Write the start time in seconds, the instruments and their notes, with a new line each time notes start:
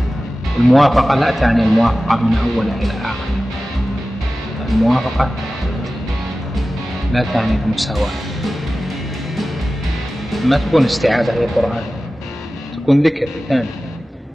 0.00 fingered electric bass E2, distorted electric guitar F#2 C#3, clean electric guitar F#3 A3 C#4 F#4
0.12 mid tom
0.23 distorted electric guitar F#2 C#3
0.46 fingered electric bass A1, distorted electric guitar A2 E3 A3, kick, floor tom
0.69 distorted electric guitar A2 E3, mid tom
0.81 floor tom
0.93 fingered electric bass A2, distorted electric guitar A2 E3, kick, snare
1.16 fingered electric bass A1, distorted electric guitar A2 E3 A3
1.28 floor tom
1.40 fingered electric bass A1, distorted electric guitar A2 E3, kick
1.61 fingered electric bass A1, distorted electric guitar A2 E3, floor tom
1.65 distorted electric guitar A2 E3 A3
1.86 fingered electric bass G2, distorted electric guitar A2 E3, kick, floor tom
1.99 mid tom
2.09 distorted electric guitar A2 E3
2.32 fingered electric bass C2, distorted electric guitar C3 G3 C4, kick, floor tom
2.57 distorted electric guitar C3 G3, mid tom
2.71 floor tom
2.81 distorted electric guitar C3 G3, fingered electric bass C3, kick, snare
3.04 fingered electric bass C2, distorted electric guitar C3 G3 C4
3.17 floor tom
3.28 fingered electric bass C2, distorted electric guitar C3 G3, kick
3.50 fingered electric bass C2, distorted electric guitar C3 G3 C4, floor tom
3.75 fingered electric bass C2, distorted electric guitar C3 G3, kick, floor tom
3.87 mid tom
3.97 distorted electric guitar C3 G3
4.21 fingered electric bass D2, distorted electric guitar D3 F#3 A3 D4, kick, floor tom
4.45 distorted electric guitar D3 F#3 A3, mid tom
4.56 floor tom
4.67 distorted electric guitar D3 F#3 A3, fingered electric bass D3, kick, snare
4.90 fingered electric bass D2, distorted electric guitar D3 F#3 A3 D4
5.03 floor tom
5.14 fingered electric bass D2, distorted electric guitar D3 F#3 A3, kick
5.37 fingered electric bass D2, distorted electric guitar D3 F#3 A3 D4, floor tom
5.60 fingered electric bass F2, distorted electric guitar D3 F#3 A3, kick, floor tom
5.74 mid tom
5.84 distorted electric guitar D3 F#3 A3
6.07 distorted electric guitar F#2 C#3 F#3, fingered electric bass F#2, kick, floor tom
6.31 distorted electric guitar F#2 C#3, mid tom
6.42 floor tom
6.55 distorted electric guitar F#2 C#3, fingered electric bass F#3, kick, snare
6.79 distorted electric guitar F#2 C#3 F#3, fingered electric bass F#2
6.91 floor tom
7.01 distorted electric guitar F#2 C#3, fingered electric bass F#2, kick
7.25 distorted electric guitar F#2 C#3 F#3, fingered electric bass F#2, floor tom
7.49 fingered electric bass F#2, distorted electric guitar F#2 C#3, kick, floor tom
7.61 mid tom
7.74 distorted electric guitar F#2 C#3
7.95 fingered electric bass F#2, distorted electric guitar F#2 C#3 F#3, kick, crash
8.09 fingered electric bass C#2
8.21 distorted electric guitar F#2 C#3, ride
8.33 fingered electric bass E2
8.43 distorted electric guitar F#2 C#3, snare, ride
8.67 distorted electric guitar F#2 C#3, kick, ride
8.80 fingered electric bass F#3, snare
8.90 distorted electric guitar F#2 C#3, ride
9.01 fingered electric bass C#2
9.14 distorted electric guitar F#2 C#3, ride
9.25 fingered electric bass E3
9.36 fingered electric bass E2, distorted electric guitar F#2 C#3, snare, ride
9.60 distorted electric guitar F#2 C#3, kick, ride
9.83 distorted electric guitar E2 B2 E3 G#3 B3, fingered electric bass E2, kick, ride
9.96 fingered electric bass B1
10.07 distorted electric guitar E2 B2 E3 G#3, ride
10.21 fingered electric bass D2
10.29 distorted electric guitar E2 B2 E3 G#3, snare, ride
10.53 distorted electric guitar E2 B2 E3 G#3, kick, ride
10.67 fingered electric bass E3
10.77 distorted electric guitar E2 B2 E3 G#3, snare
10.90 fingered electric bass B1
11.01 distorted electric guitar E2 B2 E3 G#3, high tom
11.14 fingered electric bass D3
11.24 fingered electric bass B1, distorted electric guitar E2 B2 E3 G#3, mid tom
11.36 mid tom
11.48 distorted electric guitar E2 B2 E3 G#3, floor tom
11.61 floor tom
11.72 distorted electric guitar A2 E3
11.86 distorted electric guitar A2 E3
12.21 distorted electric guitar A#2 F3 A#3
12.45 distorted electric guitar A2 E3
12.55 distorted electric guitar D3 A3
13.26 distorted electric guitar F3 C4
13.38 distorted electric guitar A2 E3
13.50 distorted electric guitar A2 E3
13.62 distorted electric guitar A2 E3
13.75 distorted electric guitar A2 E3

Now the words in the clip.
والموافقة لا تعني الموافقة من أوله إلى آخره الموافقة لا تعني المساواة. ما تكون استعاذة للقرآن تكون ذكر ثاني.